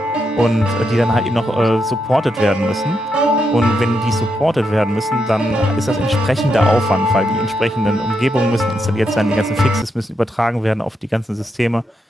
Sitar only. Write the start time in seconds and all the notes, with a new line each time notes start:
Already playing: C4 A4
0.14 D4
0.39 D4
0.66 A3
0.90 A4
1.39 A4
1.63 A4
2.37 C4
2.62 A4
2.89 A4
3.14 D4
3.37 D4
3.63 A3
3.87 A4
4.13 A4
4.63 A4
4.89 A4
5.39 D4
5.52 C4
5.64 A3
5.89 D4
6.01 C4
6.14 A3
6.37 D4
6.50 C4
6.62 A3 A4
6.87 A4
7.12 A4
7.36 A4
7.62 A4
7.87 A4
8.11 A4
8.35 C4
9.06 D4
9.31 D4
9.57 A3